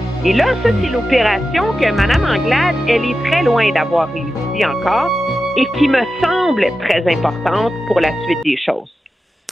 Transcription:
0.00 0.17 B1 medium
0.00 1.56 B1 medium
0.00 1.51 B2 medium
0.00 1.56 B2 medium
0.00 1.52 F#3 medium
0.00 1.53 F#3 soft
0.00 0.16 C#4 medium
0.00 1.56 D#4 soft
0.00 1.56 D#4 medium
0.00 0.18 F#4 medium
0.00 1.58 B4 soft
0.00 0.18 F#5 medium
0.19 1.55 B3 medium
0.19 1.52 D#4 soft
0.19 1.56 F#4 medium
0.19 1.52 F#4 soft
0.19 1.53 B4 soft
0.19 1.52 F5 medium
0.19 1.56 F5 medium
1.39 4.31 C#3 medium
1.43 4.33 F3 soft
1.48 4.35 C#4 soft
1.52 2.89 C#2 medium
1.52 4.36 C#3 medium
1.52 4.31 F3 medium
1.52 4.31 G#3 medium
1.52 2.90 D#4 medium
1.52 4.38 G#4 soft
1.52 2.96 D#5 medium
1.56 4.36 C#2 medium
1.56 4.32 C#4 medium
1.56 2.93 D#5 medium
2.92 4.31 C#4 soft
2.92 4.19 C#4 medium
2.92 4.32 F4 soft
2.92 4.32 G#4 soft
2.92 4.33 C#5 medium
2.92 4.36 C#5 medium
4.18 7.05 B2 medium
4.22 7.07 F#3 soft
4.27 7.09 D#4 soft
4.31 4.43 B3 medium
4.31 7.12 B4 soft
4.35 5.70 B1 medium
4.35 4.44 B1 medium
4.35 4.44 B2 medium
4.35 4.43 F#3 medium
4.35 4.43 D#4 medium
4.35 5.71 C#5 medium
4.35 5.71 C#6 medium
4.35 5.77 C#6 loud
4.81 4.91 B1 medium
4.81 4.91 B2 medium
4.81 4.89 F#3 medium
4.81 4.90 B3 soft
4.81 4.91 D#4 soft
5.27 5.37 B1 medium
5.27 5.37 B2 medium
5.27 5.35 F#3 medium
5.27 5.36 B3 medium
5.27 5.36 D#4 medium
5.73 5.82 B1 medium
5.73 5.83 B2 medium
5.73 5.81 F#3 medium
5.73 5.82 B3 medium
5.73 7.06 D#4 soft
5.73 5.81 D#4 medium
5.73 7.06 F#4 soft
5.73 7.10 B4 medium
5.73 7.07 B4 soft
5.73 6.88 B5 medium
5.73 6.84 B5 medium
6.19 6.27 B1 medium
6.19 6.28 B2 medium
6.19 6.27 F#3 medium
6.19 6.27 B3 medium
6.19 6.27 D#4 medium
6.64 6.74 B1 medium
6.64 6.73 B2 medium
6.64 6.73 F#3 medium
6.64 6.72 B3 medium
6.64 6.74 D#4 soft
6.92 8.43 A#2 medium
6.97 8.43 G#3 soft
7.01 8.43 F4 soft
7.06 8.43 A#4 medium
7.06 8.43 C#5 soft
7.10 8.43 A#1 medium
7.10 7.19 A#1 medium
7.10 7.19 A#2 medium
7.10 7.18 G#3 medium
7.10 7.18 C#4 medium
7.10 7.19 F4 medium
7.10 8.43 A#5 loud
7.10 8.43 A#5 medium
7.55 7.64 A#1 medium
7.55 7.65 A#2 medium
7.55 7.63 G#3 medium
7.55 7.64 C#4 medium
7.55 7.63 F4 medium
8.02 8.10 A#1 medium
8.02 8.10 A#2 medium
8.02 8.10 G#3 medium
8.02 8.11 C#4 medium
8.02 8.10 F4 medium

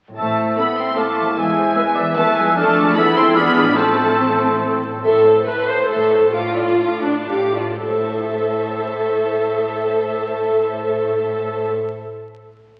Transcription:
0.08 1.40 A2 soft
0.08 1.38 C4 soft
0.08 1.28 E4 soft
0.14 0.55 A3 soft
0.14 1.34 C4 soft
0.14 1.38 A4 soft
0.14 0.99 E5 soft
0.14 0.55 A5 soft
0.14 0.99 E6 soft
0.18 0.50 A1 soft
0.18 2.53 E4 soft
0.18 0.60 C5 soft
0.18 0.55 A5 soft
0.58 0.79 B3 soft
0.58 0.88 C4 soft
0.58 0.88 A4 soft
0.58 1.39 A4 soft
0.58 0.66 B5 soft
0.58 0.78 B5 medium
0.77 0.98 C4 soft
0.77 0.97 C6 soft
0.77 0.98 C6 medium
0.97 1.37 A3 soft
0.97 1.28 C4 soft
0.97 1.28 A4 soft
0.97 1.37 F5 soft
0.97 1.38 A5 soft
0.97 1.38 A5 medium
0.97 1.37 D6 soft
1.20 2.50 E2 soft
1.25 2.52 B3 soft
1.30 2.54 E4 soft
1.34 2.56 B4 soft
1.34 1.59 B4 soft
1.34 1.97 G#5 soft
1.34 2.16 E6 soft
1.38 1.70 E2 medium
1.38 1.97 G#3 soft
1.38 2.54 B3 soft
1.38 1.75 E5 soft
1.38 1.98 G#5 medium
1.57 1.77 C5 soft
1.76 2.08 B3 soft
1.76 2.17 B4 soft
1.76 2.08 B4 soft
1.76 1.85 E5 soft
1.95 2.18 E3 soft
1.95 2.04 D5 soft
1.95 2.17 E5 medium
1.95 2.18 E5 medium
2.16 2.37 A3 medium
2.16 2.47 B3 medium
2.16 2.47 B4 medium
2.16 2.56 B4 soft
2.16 2.56 E5 soft
2.16 2.37 A5 medium
2.16 2.38 A5 medium
2.16 2.56 E6 soft
2.36 2.89 F2 soft
2.36 2.46 G#3 medium
2.36 2.56 G#5 medium
2.36 2.57 G#5 medium
2.43 2.82 A3 soft
2.48 2.93 D4 soft
2.52 2.96 D5 soft
2.52 2.96 A5 medium
2.57 2.93 F2 medium
2.57 2.96 A3 medium
2.57 3.33 A3 medium
2.57 2.94 D4 medium
2.57 2.94 A4 medium
2.57 2.98 D5 medium
2.57 2.96 A5 medium
2.57 2.93 F6 medium
2.78 3.17 E2 medium
2.83 3.31 A3 soft
2.87 3.67 E4 soft
2.92 3.32 E4 medium
2.92 3.36 C5 soft
2.92 3.16 B5 medium
2.92 3.37 E6 medium
2.96 3.78 E2 medium
2.96 3.16 B3 medium
2.96 3.36 E4 medium
2.96 3.36 A4 medium
2.96 3.38 A4 medium
2.96 3.38 E5 medium
2.96 3.16 B5 medium
3.16 3.70 E2 medium
3.16 3.36 C4 medium
3.16 3.36 C6 medium
3.16 3.25 C6 medium
3.22 3.73 G#3 soft
3.27 3.75 F4 soft
3.31 3.77 D5 soft
3.36 3.75 G#3 medium
3.36 3.77 B3 medium
3.36 3.78 D4 medium
3.36 3.75 D4 medium
3.36 3.78 G#4 medium
3.36 3.79 G#4 medium
3.36 3.78 D5 medium
3.36 3.77 B5 medium
3.36 3.78 B5 medium
3.36 3.77 F6 medium
3.59 4.86 A2 soft
3.64 4.91 A3 soft
3.68 4.96 E4 soft
3.73 5.00 C5 soft
3.73 4.83 C5 soft
3.77 4.82 A1 medium
3.77 4.61 A3 medium
3.77 4.79 A3 medium
3.77 4.79 C4 medium
3.77 4.84 C4 medium
3.77 4.83 A4 medium
3.77 4.84 A4 medium
3.77 4.61 A5 medium
3.77 4.63 A5 medium
3.77 4.81 E6 soft
4.87 6.15 A2 soft
4.92 6.20 A3 soft
4.97 6.32 E4 soft
5.01 5.44 A4 medium
5.01 6.34 C5 soft
5.01 5.24 E5 soft
5.05 5.42 A2 soft
5.05 5.25 A4 soft
5.05 5.25 C6 soft
5.25 5.47 C5 soft
5.25 5.48 A5 soft
5.46 5.85 A2 soft
5.46 5.68 A4 soft
5.46 5.68 B4 medium
5.46 5.68 E5 soft
5.46 5.69 C6 soft
5.68 5.90 C5 medium
5.68 5.91 C5 soft
5.68 5.90 A5 soft
5.89 6.29 A2 soft
5.89 6.33 A4 medium
5.89 6.11 A4 soft
5.89 6.10 E5 soft
5.89 6.10 C6 soft
6.11 6.34 C5 soft
6.11 6.34 A5 soft
6.17 7.76 A2 soft
6.21 7.88 A3 soft
6.26 7.81 D4 soft
6.30 6.54 A4 soft
6.30 7.83 D5 soft
6.30 6.55 F5 soft
6.34 6.75 A2 soft
6.34 7.02 F4 medium
6.34 6.55 D6 soft
6.55 6.79 D5 soft
6.55 6.79 A5 soft
6.78 7.23 A2 soft
6.78 7.03 A4 soft
6.78 7.03 F5 soft
6.78 7.04 D6 soft
7.02 7.29 D4 soft
7.02 7.28 D5 soft
7.02 7.29 A5 soft
7.28 7.76 A2 soft
7.28 7.56 G4 soft
7.28 7.53 A4 soft
7.28 7.53 F5 soft
7.28 7.54 D6 soft
7.55 7.82 F4 soft
7.55 7.83 D5 soft
7.55 7.82 A5 soft
7.81 11.72 A2 soft
7.81 11.71 A2 soft
7.81 11.71 A4 soft
7.81 11.70 C5 soft
7.81 11.69 E5 soft
7.81 11.71 A5 soft
7.89 11.77 A3 soft
7.96 11.85 E4 soft
8.04 11.92 C5 soft
8.10 11.98 E5 soft

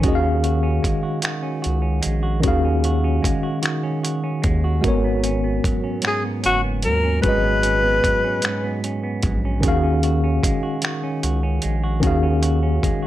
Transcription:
0.00 0.13 G#2 medium
0.00 2.38 D#3 medium
0.00 1.23 D#3 medium
0.00 0.12 B3 medium
0.00 0.22 C#4 medium
0.00 2.39 C#4 medium
0.00 0.43 F#4 medium
0.00 kick medium
0.00 closed hi-hat medium
0.05 0.80 D#2 medium
0.05 2.40 F#4 medium
0.05 2.41 G#4 medium
0.05 0.12 D#5 medium
0.15 2.45 F5 medium
0.23 0.63 C#4 medium
0.44 1.03 F#4 medium
0.44 closed hi-hat soft
0.63 1.42 C#4 medium
0.83 0.93 C#2 soft
0.83 2.01 G#3 soft
0.83 kick medium
0.83 closed hi-hat medium
1.03 1.23 F#4 soft
1.22 2.43 D#3 medium
1.22 1.62 F#4 medium
1.22 finger snap loud
1.22 closed hi-hat medium
1.43 1.82 C#4 medium
1.62 2.01 C#2 medium
1.62 2.22 F#4 medium
1.62 closed hi-hat medium
1.82 2.64 C#4 soft
2.02 3.22 G#3 medium
2.02 closed hi-hat medium
2.06 2.46 A#1 medium
2.23 2.43 F#4 medium
2.40 4.78 D#3 medium
2.40 3.62 D#3 medium
2.40 4.79 C#4 medium
2.40 2.85 F#4 soft
2.40 4.80 F#4 medium
2.40 kick loud
2.40 closed hi-hat medium
2.45 3.20 D#2 loud
2.45 4.81 G#4 medium
2.45 4.82 F5 medium
2.65 3.04 C#4 medium
2.84 3.43 F#4 medium
2.84 closed hi-hat soft
3.04 3.83 C#4 medium
3.22 3.33 D#2 soft
3.22 4.42 G#3 medium
3.22 kick medium
3.22 closed hi-hat medium
3.43 3.62 F#4 soft
3.62 5.27 D#3 medium
3.62 4.03 F#4 medium
3.62 finger snap medium
3.62 closed hi-hat medium
3.83 4.23 C#4 medium
4.03 4.64 F#4 soft
4.03 closed hi-hat medium
4.24 4.85 C#4 medium
4.42 4.80 D#2 medium
4.42 5.04 G#3 soft
4.42 kick medium
4.42 closed hi-hat medium
4.64 6.06 F#4 medium
4.81 5.60 G#1 medium
4.81 6.02 G#2 medium
4.81 7.18 G#3 medium
4.81 5.23 C#4 soft
4.81 7.19 F#4 medium
4.81 7.20 A#4 medium
4.81 kick loud
4.81 closed hi-hat medium
4.86 7.21 B3 medium
4.86 7.22 C#5 medium
5.04 5.43 B3 soft
5.24 5.83 C#4 medium
5.24 closed hi-hat soft
5.44 6.23 B3 medium
5.64 5.73 F#1 soft
5.64 6.83 F#3 medium
5.64 kick medium
5.64 closed hi-hat medium
5.84 6.03 C#4 soft
6.02 7.22 G#2 medium
6.02 6.43 C#4 medium
6.02 finger snap loud
6.02 closed hi-hat medium
6.07 6.23 G#4 medium
6.24 6.63 B3 soft
6.43 6.87 F#1 medium
6.43 7.03 C#4 medium
6.43 6.61 F#4 medium
6.43 closed hi-hat soft
6.64 7.41 B3 medium
6.83 7.20 D#2 medium
6.83 8.03 F#3 medium
6.83 7.21 A#4 medium
6.83 closed hi-hat medium
7.03 7.23 C#4 medium
7.21 8.00 G#1 medium
7.21 8.42 G#2 medium
7.21 9.58 G#3 medium
7.21 7.62 C#4 medium
7.21 9.60 F#4 medium
7.21 9.60 G#4 medium
7.21 8.79 B4 medium
7.21 kick loud
7.21 closed hi-hat medium
7.27 9.61 B4 medium
7.27 9.62 D#5 medium
7.43 7.82 B3 medium
7.63 8.24 C#4 medium
7.63 closed hi-hat soft
7.83 8.62 B3 medium
8.03 8.12 A#1 soft
8.03 9.22 F#3 soft
8.03 kick medium
8.03 closed hi-hat medium
8.24 8.44 C#4 soft
8.42 9.72 G#2 medium
8.42 8.83 C#4 medium
8.42 finger snap loud
8.42 closed hi-hat medium
8.63 9.02 B3 medium
8.84 9.45 C#4 medium
8.84 closed hi-hat medium
9.03 9.72 B3 medium
9.23 9.66 A#1 medium
9.23 9.63 F#3 soft
9.23 kick medium
9.23 closed hi-hat medium
9.45 9.83 C#4 medium
9.61 10.40 D#2 medium
9.61 11.98 D#3 medium
9.61 10.84 D#3 medium
9.61 11.99 C#4 medium
9.61 12.00 F#4 medium
9.61 10.04 F#4 medium
9.61 kick loud
9.61 closed hi-hat medium
9.66 12.01 G#4 medium
9.66 12.02 F5 medium
9.83 10.23 C#4 medium
10.03 10.63 F#4 medium
10.03 closed hi-hat soft
10.24 11.03 C#4 medium
10.43 10.52 C#2 soft
10.43 11.63 G#3 medium
10.43 kick medium
10.43 closed hi-hat medium
10.63 10.84 F#4 soft
10.82 12.03 D#3 medium
10.82 11.23 F#4 medium
10.82 finger snap loud
10.82 closed hi-hat medium
11.03 11.43 C#4 medium
11.23 11.60 C#2 medium
11.23 11.83 F#4 medium
11.23 closed hi-hat medium
11.43 12.23 C#4 medium
11.62 12.05 A#1 medium
11.62 12.83 G#3 medium
11.62 closed hi-hat medium
11.84 12.04 F#4 medium
12.00 12.79 D#2 loud
12.00 13.06 D#3 medium
12.00 13.06 C#4 medium
12.00 kick medium
12.00 closed hi-hat medium
12.04 13.06 F#4 medium
12.04 12.42 F#4 medium
12.04 13.06 G#4 medium
12.04 13.06 F5 medium
12.23 12.62 C#4 medium
12.42 13.02 F#4 medium
12.42 closed hi-hat soft
12.63 13.06 C#4 soft
12.83 12.92 D#2 soft
12.83 13.06 G#3 medium
12.83 kick medium
12.83 closed hi-hat medium
13.03 13.06 F#4 soft

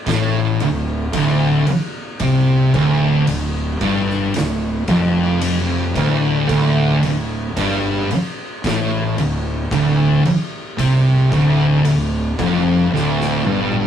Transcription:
0.06 0.56 A1 medium
0.06 0.59 A2 loud
0.06 kick medium
0.06 snare loud
0.06 ride medium
0.60 1.11 D1 medium
0.60 1.04 D2 medium
0.60 ride medium
1.13 1.63 D1 loud
1.13 1.66 D2 medium
1.13 kick loud
1.13 ride loud
1.67 muted fingered electric bass stroke soft
1.67 muted distorted electric guitar stroke medium
1.67 ride medium
2.20 2.70 C2 medium
2.20 2.74 C3 loud
2.20 kick loud
2.20 ride medium
2.74 3.24 D1 medium
2.74 3.27 D2 loud
2.74 kick loud
2.74 ride medium
3.27 3.78 D1 medium
3.27 3.71 D2 medium
3.27 ride medium
3.81 4.31 G1 loud
3.81 4.34 G2 loud
3.81 kick loud
3.81 ride medium
4.10 snare soft
4.34 4.85 D1 medium
4.34 4.78 D2 medium
4.34 snare loud
4.34 ride loud
4.88 5.92 F1 loud
4.88 5.95 F2 loud
4.88 kick loud
4.88 ride medium
5.41 ride loud
5.96 6.46 D1 medium
5.96 6.48 D2 loud
5.96 kick loud
5.96 ride medium
6.49 6.99 D1 medium
6.49 7.02 D2 loud
6.49 kick loud
6.49 ride loud
7.03 7.53 D1 medium
7.03 7.47 D2 medium
7.03 ride medium
7.56 8.06 G1 medium
7.56 8.10 G2 medium
7.56 kick loud
7.56 ride loud
8.10 muted fingered electric bass stroke soft
8.10 muted distorted electric guitar stroke medium
8.10 ride medium
8.64 9.14 A1 medium
8.64 9.17 A2 loud
8.64 kick loud
8.64 snare loud
8.64 ride medium
9.17 9.67 D1 medium
9.17 9.61 D2 medium
9.17 ride medium
9.71 10.21 D1 loud
9.71 10.24 D2 loud
9.71 kick loud
9.71 ride medium
10.25 muted fingered electric bass stroke soft
10.25 muted distorted electric guitar stroke medium
10.25 ride medium
10.78 11.28 C2 medium
10.78 11.30 C3 loud
10.78 kick loud
10.78 ride loud
11.32 11.82 D1 medium
11.32 11.84 D2 loud
11.32 kick loud
11.32 ride medium
11.85 12.35 D1 medium
11.85 12.29 D2 medium
11.85 ride medium
12.39 12.89 F1 loud
12.39 12.91 F2 loud
12.39 kick loud
12.39 ride medium
12.92 13.42 D1 medium
12.92 13.44 D2 loud
12.92 snare medium
13.21 snare medium
13.45 13.87 G1 medium
13.45 13.87 G2 medium
13.45 high tom medium
13.72 high tom medium

